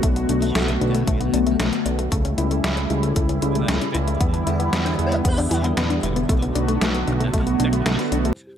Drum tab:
HH |xxxxxxxxxxxxxxxx|xxxxxxxxxxxxxxxx|xxxxxxxxxxxxxxxx|xxxxxxxxxxxxxxxx|
SD |----o-------o---|----o-------o---|----o-------o---|----o-------o---|
BD |o-------o-------|o-------o-------|o-------o-------|o-------o-------|